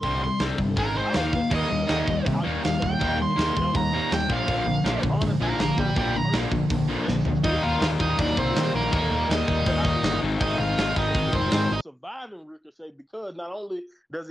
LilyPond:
<<
  \new Staff \with { instrumentName = "Overdriven electric guitar" } { \time 4/4 \key ees \major \tempo 4 = 162 c'''8 c'''8 r4 bes'8 c''8 f''4 | ees''2 r4 f''8 g''8~ | g''8 c'''4. bes''4 g''8 f''8~ | f''4. r4 <f'' bes''>8 <f'' bes''>8 <d'' g''>8 |
<d'' g''>8 bes''8 r2. | <ees' ees''>8 <f' f''>8 <f' f''>8 <ees' ees''>8 <d' d''>8 <c' c''>4 <bes bes'>8 | <bes bes'>4 <ees' ees''>2~ <ees' ees''>8 r8 | <ees' ees''>8 <f' f''>4 <ees' ees''>4 <c' c''>4 <ees' ees''>8 | }
  \new Staff \with { instrumentName = "Distorted electric guitar" } { \clef bass \time 4/4 \key ees \major r1 | <ees bes ees'>8 <ees bes>8 <ees bes ees'>8 <ees bes>8 <ees bes>8 <ees bes ees'>8 <ees bes>8 <ees bes>8 | <ees bes ees'>8 <ees bes>8 <ees bes ees'>8 <ees bes>8 <ees bes>8 <ees bes ees'>8 <ees bes>8 <bes, f bes>8 | <bes, f bes>8 <bes, f>8 <bes, f bes>8 <bes, f>8 <bes, f>8 <bes, f bes>8 <bes, f>8 <bes, f>8 |
<bes, f bes>8 <bes, f>8 <bes, f bes>8 <bes, f>8 <bes, f>8 <bes, f bes>8 <bes, f>8 <bes, f>8 | r1 | r1 | r1 | }
  \new Staff \with { instrumentName = "Distorted electric guitar" } { \clef bass \time 4/4 \key ees \major <c g c'>8 <c g>8 <c g c'>8 <c g>8 <aes, ees aes>8 <aes, ees aes>8 <ees bes ees'>8 <ees bes>8 | <ees g bes>8 <ees g>8 <ees g bes>8 <ees g>8 <ees g>8 <ees g bes>8 <ees g>8 <ees g>8 | <ees g bes>8 <ees g>8 <ees g bes>8 <ees g>8 <ees g>8 <ees g bes>8 <ees g>8 <bes, d f>8 | <bes, d f>8 <bes, d>8 <bes, d f>8 <bes, d>8 <bes, d>8 <bes, d f>8 <bes, d>8 <bes, d>8 |
<bes, d f>8 <bes, d>8 <bes, d f>8 <bes, d>8 <bes, d>8 <bes, d f>8 <bes, d>8 <bes, d>8 | <ees g bes ees'>1 | <ees g bes ees'>2.~ <ees g bes ees'>8 <aes, ees aes c' ees'>8~ | <aes, ees aes c' ees'>2.~ <aes, ees aes c' ees'>8 r8 | }
  \new Staff \with { instrumentName = "Picked electric bass" } { \clef bass \time 4/4 \key ees \major c,4 c,8 g,,8 aes,,4 ees,4 | ees,8 ees,8 ees,8 ees,8 c8 ees,8 ees,8 ees,8 | ees,4 ees,8 ees,8 ees,4 ees,8 bes,,8 | bes,,8 bes,,8 bes,,8 bes,,8 aes,8 bes,,8 bes,,8 bes,,8 |
bes,,4 bes,,8 bes,,8 bes,,4 bes,,4 | ees,8 ees,8 ees,8 ees,8 ees,8 c,8 ees8 bes,,8 | ees,8 ees,8 ees,8 ees,8 ees,4 g,,8 aes,,8 | aes,,8 aes,,8 aes,,8 aes,,8 aes,,8 f,,8 aes,8 aes,,8 | }
  \new DrumStaff \with { instrumentName = "Drums" } \drummode { \time 4/4 <hho bd>4 <hho sn>8 bd8 <hho bd>4 <hho sn>8 bd8 | <cymc bd>4 <hho sn>8 bd8 <hho bd>4 <hho sn>8 bd8 | <hho bd>4 <hho sn>8 bd8 <hho bd>4 <hho sn>8 bd8 | <hho bd>4 <hho sn>8 bd8 <hho bd>4 <hho sn>8 bd8 |
<hho bd>4 <hho sn>8 bd8 <hho bd>4 sn8 tomfh8 | <hho bd>4 <hho sn>8 bd8 <hho bd>8 bd8 <hho sn>4 | <hho bd>4 <hho sn>8 bd8 <hho bd>8 bd8 <hho sn>4 | <hho bd>4 <hho sn>8 bd8 <hho bd>8 bd8 <hho sn>4 | }
>>